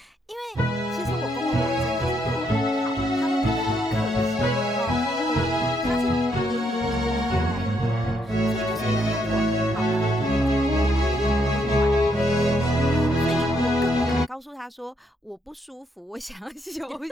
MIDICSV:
0, 0, Header, 1, 7, 480
1, 0, Start_track
1, 0, Key_signature, 4, "major"
1, 0, Tempo, 480000
1, 577, Time_signature, 4, 2, 24, 8
1, 5849, Tempo, 488998
1, 9209, Tempo, 478851
1, 14223, End_track
2, 0, Start_track
2, 0, Title_t, "Violin section"
2, 0, Program_c, 0, 48
2, 579, Note_on_c, 0, 80, 45
2, 2456, Note_off_c, 0, 80, 0
2, 2493, Note_on_c, 0, 78, 53
2, 4404, Note_off_c, 0, 78, 0
2, 4412, Note_on_c, 0, 80, 55
2, 6294, Note_off_c, 0, 80, 0
2, 6334, Note_on_c, 0, 78, 49
2, 8055, Note_off_c, 0, 78, 0
2, 8259, Note_on_c, 0, 76, 42
2, 8485, Note_off_c, 0, 76, 0
2, 8497, Note_on_c, 0, 76, 37
2, 8727, Note_off_c, 0, 76, 0
2, 8739, Note_on_c, 0, 76, 40
2, 8959, Note_off_c, 0, 76, 0
2, 8971, Note_on_c, 0, 76, 43
2, 9191, Note_off_c, 0, 76, 0
2, 9203, Note_on_c, 0, 76, 39
2, 9443, Note_off_c, 0, 76, 0
2, 9462, Note_on_c, 0, 76, 43
2, 9685, Note_off_c, 0, 76, 0
2, 9697, Note_on_c, 0, 76, 39
2, 9922, Note_off_c, 0, 76, 0
2, 9934, Note_on_c, 0, 76, 38
2, 10155, Note_off_c, 0, 76, 0
2, 10167, Note_on_c, 0, 76, 48
2, 10395, Note_off_c, 0, 76, 0
2, 10407, Note_on_c, 0, 76, 39
2, 10643, Note_off_c, 0, 76, 0
2, 10653, Note_on_c, 0, 76, 42
2, 10880, Note_off_c, 0, 76, 0
2, 10892, Note_on_c, 0, 76, 49
2, 11119, Note_off_c, 0, 76, 0
2, 11131, Note_on_c, 0, 76, 45
2, 11359, Note_off_c, 0, 76, 0
2, 11371, Note_on_c, 0, 76, 54
2, 11602, Note_off_c, 0, 76, 0
2, 11614, Note_on_c, 0, 76, 53
2, 11831, Note_off_c, 0, 76, 0
2, 11843, Note_on_c, 0, 76, 44
2, 12078, Note_off_c, 0, 76, 0
2, 12089, Note_on_c, 0, 76, 58
2, 12530, Note_off_c, 0, 76, 0
2, 12560, Note_on_c, 0, 76, 53
2, 13030, Note_off_c, 0, 76, 0
2, 13042, Note_on_c, 0, 76, 50
2, 13508, Note_off_c, 0, 76, 0
2, 13520, Note_on_c, 0, 76, 52
2, 13994, Note_off_c, 0, 76, 0
2, 14010, Note_on_c, 0, 78, 57
2, 14223, Note_off_c, 0, 78, 0
2, 14223, End_track
3, 0, Start_track
3, 0, Title_t, "Violin section"
3, 0, Program_c, 1, 48
3, 582, Note_on_c, 1, 71, 49
3, 1028, Note_off_c, 1, 71, 0
3, 1072, Note_on_c, 1, 68, 47
3, 1537, Note_off_c, 1, 68, 0
3, 1554, Note_on_c, 1, 73, 60
3, 2025, Note_off_c, 1, 73, 0
3, 2030, Note_on_c, 1, 71, 44
3, 2501, Note_off_c, 1, 71, 0
3, 2503, Note_on_c, 1, 69, 46
3, 2966, Note_off_c, 1, 69, 0
3, 2978, Note_on_c, 1, 66, 50
3, 3441, Note_off_c, 1, 66, 0
3, 3464, Note_on_c, 1, 69, 60
3, 3925, Note_off_c, 1, 69, 0
3, 3940, Note_on_c, 1, 73, 68
3, 4873, Note_off_c, 1, 73, 0
3, 4896, Note_on_c, 1, 71, 62
3, 5362, Note_off_c, 1, 71, 0
3, 5387, Note_on_c, 1, 68, 64
3, 5850, Note_off_c, 1, 68, 0
3, 5861, Note_on_c, 1, 68, 52
3, 6325, Note_off_c, 1, 68, 0
3, 6329, Note_on_c, 1, 70, 54
3, 8010, Note_off_c, 1, 70, 0
3, 8258, Note_on_c, 1, 73, 50
3, 8703, Note_off_c, 1, 73, 0
3, 8728, Note_on_c, 1, 75, 48
3, 9197, Note_off_c, 1, 75, 0
3, 9210, Note_on_c, 1, 73, 55
3, 9682, Note_off_c, 1, 73, 0
3, 9697, Note_on_c, 1, 69, 51
3, 10162, Note_off_c, 1, 69, 0
3, 10180, Note_on_c, 1, 68, 60
3, 11613, Note_off_c, 1, 68, 0
3, 11616, Note_on_c, 1, 64, 49
3, 12089, Note_off_c, 1, 64, 0
3, 12089, Note_on_c, 1, 73, 71
3, 12553, Note_off_c, 1, 73, 0
3, 12572, Note_on_c, 1, 71, 56
3, 13045, Note_off_c, 1, 71, 0
3, 13050, Note_on_c, 1, 68, 69
3, 13508, Note_off_c, 1, 68, 0
3, 13520, Note_on_c, 1, 68, 64
3, 14223, Note_off_c, 1, 68, 0
3, 14223, End_track
4, 0, Start_track
4, 0, Title_t, "Viola section"
4, 0, Program_c, 2, 48
4, 573, Note_on_c, 2, 76, 43
4, 579, Note_on_c, 2, 71, 48
4, 803, Note_off_c, 2, 71, 0
4, 1067, Note_on_c, 2, 64, 31
4, 1147, Note_off_c, 2, 64, 0
4, 1542, Note_on_c, 2, 71, 42
4, 1764, Note_off_c, 2, 71, 0
4, 1775, Note_on_c, 2, 68, 38
4, 1855, Note_off_c, 2, 68, 0
4, 2015, Note_on_c, 2, 64, 44
4, 2095, Note_off_c, 2, 64, 0
4, 2246, Note_on_c, 2, 68, 42
4, 2326, Note_off_c, 2, 68, 0
4, 2492, Note_on_c, 2, 69, 55
4, 2715, Note_off_c, 2, 69, 0
4, 2979, Note_on_c, 2, 64, 38
4, 3059, Note_off_c, 2, 64, 0
4, 3448, Note_on_c, 2, 69, 57
4, 3670, Note_off_c, 2, 69, 0
4, 3692, Note_on_c, 2, 66, 42
4, 3772, Note_off_c, 2, 66, 0
4, 3934, Note_on_c, 2, 64, 55
4, 4014, Note_off_c, 2, 64, 0
4, 4173, Note_on_c, 2, 66, 51
4, 4253, Note_off_c, 2, 66, 0
4, 4364, Note_off_c, 2, 76, 0
4, 4413, Note_on_c, 2, 71, 64
4, 4414, Note_on_c, 2, 76, 61
4, 4633, Note_off_c, 2, 71, 0
4, 4889, Note_on_c, 2, 64, 42
4, 4969, Note_off_c, 2, 64, 0
4, 5368, Note_on_c, 2, 71, 53
4, 5592, Note_off_c, 2, 71, 0
4, 5608, Note_on_c, 2, 68, 39
4, 5688, Note_off_c, 2, 68, 0
4, 5854, Note_on_c, 2, 64, 44
4, 5933, Note_off_c, 2, 64, 0
4, 6093, Note_on_c, 2, 68, 40
4, 6172, Note_off_c, 2, 68, 0
4, 6295, Note_off_c, 2, 76, 0
4, 6333, Note_on_c, 2, 66, 48
4, 6335, Note_on_c, 2, 73, 45
4, 6553, Note_off_c, 2, 66, 0
4, 6811, Note_on_c, 2, 58, 34
4, 6889, Note_off_c, 2, 58, 0
4, 7284, Note_on_c, 2, 66, 41
4, 7509, Note_off_c, 2, 66, 0
4, 7533, Note_on_c, 2, 61, 32
4, 7612, Note_off_c, 2, 61, 0
4, 7769, Note_on_c, 2, 58, 42
4, 7847, Note_off_c, 2, 58, 0
4, 8014, Note_on_c, 2, 61, 36
4, 8021, Note_off_c, 2, 73, 0
4, 8093, Note_off_c, 2, 61, 0
4, 8250, Note_on_c, 2, 66, 42
4, 8251, Note_on_c, 2, 73, 41
4, 8477, Note_off_c, 2, 66, 0
4, 8477, Note_off_c, 2, 73, 0
4, 8489, Note_on_c, 2, 66, 42
4, 8489, Note_on_c, 2, 73, 36
4, 8718, Note_off_c, 2, 73, 0
4, 8721, Note_off_c, 2, 66, 0
4, 8730, Note_on_c, 2, 73, 36
4, 8732, Note_on_c, 2, 66, 37
4, 8957, Note_off_c, 2, 73, 0
4, 8959, Note_off_c, 2, 66, 0
4, 8969, Note_on_c, 2, 73, 35
4, 8971, Note_on_c, 2, 66, 36
4, 9198, Note_off_c, 2, 66, 0
4, 9198, Note_off_c, 2, 73, 0
4, 9210, Note_on_c, 2, 66, 38
4, 9210, Note_on_c, 2, 73, 41
4, 9433, Note_off_c, 2, 73, 0
4, 9435, Note_off_c, 2, 66, 0
4, 9445, Note_on_c, 2, 73, 34
4, 9447, Note_on_c, 2, 66, 38
4, 9672, Note_off_c, 2, 66, 0
4, 9672, Note_off_c, 2, 73, 0
4, 9684, Note_on_c, 2, 66, 42
4, 9684, Note_on_c, 2, 73, 44
4, 9915, Note_off_c, 2, 66, 0
4, 9918, Note_off_c, 2, 73, 0
4, 9927, Note_on_c, 2, 66, 36
4, 9930, Note_on_c, 2, 73, 37
4, 10151, Note_off_c, 2, 73, 0
4, 10162, Note_off_c, 2, 66, 0
4, 10163, Note_on_c, 2, 68, 44
4, 10163, Note_on_c, 2, 73, 47
4, 10392, Note_off_c, 2, 68, 0
4, 10392, Note_off_c, 2, 73, 0
4, 10404, Note_on_c, 2, 68, 46
4, 10404, Note_on_c, 2, 73, 43
4, 10636, Note_off_c, 2, 68, 0
4, 10636, Note_off_c, 2, 73, 0
4, 10648, Note_on_c, 2, 68, 44
4, 10648, Note_on_c, 2, 73, 43
4, 10873, Note_off_c, 2, 73, 0
4, 10876, Note_off_c, 2, 68, 0
4, 10886, Note_on_c, 2, 73, 42
4, 10888, Note_on_c, 2, 68, 43
4, 11117, Note_off_c, 2, 73, 0
4, 11120, Note_off_c, 2, 68, 0
4, 11129, Note_on_c, 2, 73, 49
4, 11132, Note_on_c, 2, 68, 46
4, 11363, Note_off_c, 2, 68, 0
4, 11364, Note_off_c, 2, 73, 0
4, 11374, Note_on_c, 2, 73, 47
4, 11375, Note_on_c, 2, 68, 43
4, 11598, Note_off_c, 2, 68, 0
4, 11602, Note_off_c, 2, 73, 0
4, 11610, Note_on_c, 2, 68, 54
4, 11614, Note_on_c, 2, 73, 58
4, 11843, Note_off_c, 2, 68, 0
4, 11845, Note_off_c, 2, 73, 0
4, 11856, Note_on_c, 2, 68, 46
4, 11857, Note_on_c, 2, 73, 51
4, 12084, Note_off_c, 2, 68, 0
4, 12085, Note_off_c, 2, 73, 0
4, 12094, Note_on_c, 2, 71, 52
4, 12096, Note_on_c, 2, 68, 54
4, 12533, Note_off_c, 2, 68, 0
4, 12533, Note_off_c, 2, 71, 0
4, 12570, Note_on_c, 2, 68, 53
4, 12573, Note_on_c, 2, 71, 54
4, 13031, Note_off_c, 2, 68, 0
4, 13036, Note_off_c, 2, 71, 0
4, 13043, Note_on_c, 2, 68, 55
4, 13047, Note_on_c, 2, 71, 57
4, 13513, Note_off_c, 2, 68, 0
4, 13515, Note_off_c, 2, 71, 0
4, 13525, Note_on_c, 2, 68, 53
4, 13527, Note_on_c, 2, 71, 59
4, 13996, Note_off_c, 2, 68, 0
4, 13997, Note_off_c, 2, 71, 0
4, 14009, Note_on_c, 2, 66, 53
4, 14009, Note_on_c, 2, 71, 51
4, 14223, Note_off_c, 2, 66, 0
4, 14223, Note_off_c, 2, 71, 0
4, 14223, End_track
5, 0, Start_track
5, 0, Title_t, "French horn section"
5, 0, Program_c, 3, 60
5, 570, Note_on_c, 3, 56, 61
5, 1022, Note_off_c, 3, 56, 0
5, 1062, Note_on_c, 3, 59, 62
5, 1218, Note_off_c, 3, 59, 0
5, 1228, Note_on_c, 3, 61, 56
5, 1384, Note_off_c, 3, 61, 0
5, 1398, Note_on_c, 3, 63, 58
5, 1541, Note_on_c, 3, 64, 62
5, 1547, Note_off_c, 3, 63, 0
5, 2019, Note_off_c, 3, 64, 0
5, 2019, Note_on_c, 3, 66, 67
5, 2175, Note_off_c, 3, 66, 0
5, 2181, Note_on_c, 3, 64, 58
5, 2252, Note_off_c, 3, 64, 0
5, 2350, Note_on_c, 3, 63, 53
5, 2418, Note_off_c, 3, 63, 0
5, 2506, Note_on_c, 3, 61, 61
5, 2951, Note_off_c, 3, 61, 0
5, 2963, Note_on_c, 3, 61, 70
5, 3434, Note_off_c, 3, 61, 0
5, 3442, Note_on_c, 3, 64, 70
5, 3923, Note_off_c, 3, 64, 0
5, 3934, Note_on_c, 3, 57, 74
5, 4406, Note_on_c, 3, 56, 69
5, 4409, Note_off_c, 3, 57, 0
5, 4876, Note_off_c, 3, 56, 0
5, 4876, Note_on_c, 3, 59, 77
5, 5040, Note_off_c, 3, 59, 0
5, 5040, Note_on_c, 3, 61, 71
5, 5196, Note_on_c, 3, 63, 63
5, 5203, Note_off_c, 3, 61, 0
5, 5362, Note_off_c, 3, 63, 0
5, 5368, Note_on_c, 3, 64, 67
5, 5846, Note_on_c, 3, 59, 72
5, 5850, Note_off_c, 3, 64, 0
5, 6313, Note_on_c, 3, 58, 61
5, 6327, Note_off_c, 3, 59, 0
5, 7731, Note_off_c, 3, 58, 0
5, 8258, Note_on_c, 3, 57, 59
5, 8703, Note_off_c, 3, 57, 0
5, 8744, Note_on_c, 3, 59, 66
5, 8895, Note_off_c, 3, 59, 0
5, 8904, Note_on_c, 3, 61, 51
5, 9054, Note_off_c, 3, 61, 0
5, 9057, Note_on_c, 3, 63, 53
5, 9127, Note_off_c, 3, 63, 0
5, 9210, Note_on_c, 3, 64, 57
5, 9680, Note_on_c, 3, 66, 61
5, 9682, Note_off_c, 3, 64, 0
5, 10155, Note_on_c, 3, 61, 70
5, 10163, Note_off_c, 3, 66, 0
5, 10626, Note_on_c, 3, 63, 79
5, 10641, Note_off_c, 3, 61, 0
5, 10797, Note_off_c, 3, 63, 0
5, 10801, Note_on_c, 3, 64, 59
5, 10961, Note_off_c, 3, 64, 0
5, 10967, Note_on_c, 3, 66, 67
5, 11121, Note_on_c, 3, 68, 80
5, 11127, Note_off_c, 3, 66, 0
5, 11584, Note_off_c, 3, 68, 0
5, 11596, Note_on_c, 3, 68, 86
5, 12069, Note_off_c, 3, 68, 0
5, 12073, Note_on_c, 3, 56, 73
5, 12545, Note_off_c, 3, 56, 0
5, 12549, Note_on_c, 3, 59, 84
5, 12713, Note_on_c, 3, 61, 70
5, 12714, Note_off_c, 3, 59, 0
5, 12873, Note_off_c, 3, 61, 0
5, 12877, Note_on_c, 3, 63, 72
5, 13038, Note_off_c, 3, 63, 0
5, 13041, Note_on_c, 3, 64, 77
5, 13518, Note_on_c, 3, 59, 76
5, 13521, Note_off_c, 3, 64, 0
5, 13993, Note_off_c, 3, 59, 0
5, 14009, Note_on_c, 3, 59, 78
5, 14223, Note_off_c, 3, 59, 0
5, 14223, End_track
6, 0, Start_track
6, 0, Title_t, "Cello section"
6, 0, Program_c, 4, 48
6, 582, Note_on_c, 4, 40, 50
6, 662, Note_off_c, 4, 40, 0
6, 1064, Note_on_c, 4, 40, 35
6, 1144, Note_off_c, 4, 40, 0
6, 1545, Note_on_c, 4, 40, 51
6, 1625, Note_off_c, 4, 40, 0
6, 1783, Note_on_c, 4, 40, 34
6, 1863, Note_off_c, 4, 40, 0
6, 2024, Note_on_c, 4, 40, 39
6, 2104, Note_off_c, 4, 40, 0
6, 2260, Note_on_c, 4, 40, 40
6, 2340, Note_off_c, 4, 40, 0
6, 2499, Note_on_c, 4, 45, 51
6, 2579, Note_off_c, 4, 45, 0
6, 2969, Note_on_c, 4, 45, 42
6, 3049, Note_off_c, 4, 45, 0
6, 3444, Note_on_c, 4, 45, 62
6, 3524, Note_off_c, 4, 45, 0
6, 3679, Note_on_c, 4, 45, 42
6, 3759, Note_off_c, 4, 45, 0
6, 3918, Note_on_c, 4, 45, 44
6, 3998, Note_off_c, 4, 45, 0
6, 4157, Note_on_c, 4, 45, 44
6, 4237, Note_off_c, 4, 45, 0
6, 4404, Note_on_c, 4, 40, 56
6, 4484, Note_off_c, 4, 40, 0
6, 4881, Note_on_c, 4, 40, 47
6, 4961, Note_off_c, 4, 40, 0
6, 5364, Note_on_c, 4, 40, 55
6, 5444, Note_off_c, 4, 40, 0
6, 5609, Note_on_c, 4, 40, 39
6, 5689, Note_off_c, 4, 40, 0
6, 5849, Note_on_c, 4, 40, 38
6, 5928, Note_off_c, 4, 40, 0
6, 6085, Note_on_c, 4, 40, 40
6, 6163, Note_off_c, 4, 40, 0
6, 6324, Note_on_c, 4, 42, 52
6, 6402, Note_off_c, 4, 42, 0
6, 6809, Note_on_c, 4, 37, 49
6, 7254, Note_off_c, 4, 37, 0
6, 7282, Note_on_c, 4, 40, 53
6, 7441, Note_off_c, 4, 40, 0
6, 7448, Note_on_c, 4, 42, 46
6, 7608, Note_off_c, 4, 42, 0
6, 7619, Note_on_c, 4, 44, 46
6, 7681, Note_off_c, 4, 44, 0
6, 7769, Note_on_c, 4, 46, 47
6, 8242, Note_off_c, 4, 46, 0
6, 8252, Note_on_c, 4, 45, 49
6, 8677, Note_off_c, 4, 45, 0
6, 8733, Note_on_c, 4, 45, 51
6, 9153, Note_off_c, 4, 45, 0
6, 9205, Note_on_c, 4, 45, 47
6, 9632, Note_off_c, 4, 45, 0
6, 9687, Note_on_c, 4, 45, 50
6, 10110, Note_off_c, 4, 45, 0
6, 10163, Note_on_c, 4, 37, 48
6, 10589, Note_off_c, 4, 37, 0
6, 10646, Note_on_c, 4, 37, 53
6, 11070, Note_off_c, 4, 37, 0
6, 11125, Note_on_c, 4, 37, 59
6, 11550, Note_off_c, 4, 37, 0
6, 11605, Note_on_c, 4, 37, 58
6, 12027, Note_off_c, 4, 37, 0
6, 12085, Note_on_c, 4, 40, 60
6, 13964, Note_off_c, 4, 40, 0
6, 13998, Note_on_c, 4, 39, 56
6, 14223, Note_off_c, 4, 39, 0
6, 14223, End_track
7, 0, Start_track
7, 0, Title_t, "Double bass section"
7, 0, Program_c, 5, 48
7, 575, Note_on_c, 5, 28, 53
7, 655, Note_off_c, 5, 28, 0
7, 1058, Note_on_c, 5, 28, 36
7, 1138, Note_off_c, 5, 28, 0
7, 1539, Note_on_c, 5, 28, 54
7, 1619, Note_off_c, 5, 28, 0
7, 1776, Note_on_c, 5, 28, 36
7, 1856, Note_off_c, 5, 28, 0
7, 2017, Note_on_c, 5, 28, 38
7, 2097, Note_off_c, 5, 28, 0
7, 2255, Note_on_c, 5, 28, 33
7, 2335, Note_off_c, 5, 28, 0
7, 2493, Note_on_c, 5, 33, 57
7, 2573, Note_off_c, 5, 33, 0
7, 2977, Note_on_c, 5, 33, 39
7, 3057, Note_off_c, 5, 33, 0
7, 3447, Note_on_c, 5, 33, 60
7, 3527, Note_off_c, 5, 33, 0
7, 3680, Note_on_c, 5, 33, 41
7, 3760, Note_off_c, 5, 33, 0
7, 3924, Note_on_c, 5, 33, 44
7, 4004, Note_off_c, 5, 33, 0
7, 4160, Note_on_c, 5, 33, 43
7, 4240, Note_off_c, 5, 33, 0
7, 4394, Note_on_c, 5, 28, 64
7, 4474, Note_off_c, 5, 28, 0
7, 4880, Note_on_c, 5, 28, 45
7, 4960, Note_off_c, 5, 28, 0
7, 5361, Note_on_c, 5, 28, 62
7, 5441, Note_off_c, 5, 28, 0
7, 5606, Note_on_c, 5, 28, 41
7, 5686, Note_off_c, 5, 28, 0
7, 5845, Note_on_c, 5, 28, 43
7, 5923, Note_off_c, 5, 28, 0
7, 6088, Note_on_c, 5, 28, 39
7, 6167, Note_off_c, 5, 28, 0
7, 6328, Note_on_c, 5, 30, 54
7, 6406, Note_off_c, 5, 30, 0
7, 6809, Note_on_c, 5, 30, 34
7, 6888, Note_off_c, 5, 30, 0
7, 7288, Note_on_c, 5, 30, 51
7, 7366, Note_off_c, 5, 30, 0
7, 7529, Note_on_c, 5, 30, 34
7, 7607, Note_off_c, 5, 30, 0
7, 7761, Note_on_c, 5, 30, 37
7, 7840, Note_off_c, 5, 30, 0
7, 8006, Note_on_c, 5, 30, 30
7, 8085, Note_off_c, 5, 30, 0
7, 8241, Note_on_c, 5, 33, 48
7, 8671, Note_off_c, 5, 33, 0
7, 8726, Note_on_c, 5, 33, 51
7, 9149, Note_off_c, 5, 33, 0
7, 9200, Note_on_c, 5, 33, 43
7, 9630, Note_off_c, 5, 33, 0
7, 9689, Note_on_c, 5, 33, 50
7, 10111, Note_off_c, 5, 33, 0
7, 10169, Note_on_c, 5, 37, 55
7, 10592, Note_off_c, 5, 37, 0
7, 10643, Note_on_c, 5, 37, 54
7, 11068, Note_off_c, 5, 37, 0
7, 11127, Note_on_c, 5, 37, 60
7, 11551, Note_off_c, 5, 37, 0
7, 11604, Note_on_c, 5, 37, 66
7, 12026, Note_off_c, 5, 37, 0
7, 12082, Note_on_c, 5, 28, 62
7, 13962, Note_off_c, 5, 28, 0
7, 14000, Note_on_c, 5, 39, 58
7, 14223, Note_off_c, 5, 39, 0
7, 14223, End_track
0, 0, End_of_file